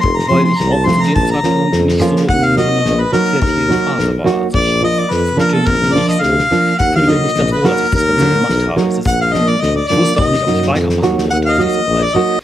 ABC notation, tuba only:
X:1
M:2/4
L:1/8
Q:"Swing 16ths" 1/4=106
K:none
V:1 name="Tuba" clef=bass
F,,, z C,,2 | _B,,, z F,,2 | _E,,2 _B,,, z | _E,,2 _C,, z |
_B,,,2 F,, z | _B,,,2 D,, z | _E,,2 _B,,, z | _E,,2 _C,, z |
_B,,,2 D,, z | _E,, _G,, F,, E,, | _E,,2 _B,,, z |]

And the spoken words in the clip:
weil ich auch zu dem Zeitpunkt nicht so in so einer kreativen Phase war. Also ich fühlte nicht so, fühlte mich nicht ganz wohl, als ich das Ganze mhm. gemacht habe. Es ist, ähm, und ich wusste auch nicht, ob ich weitermachen wollte auf diese Weise.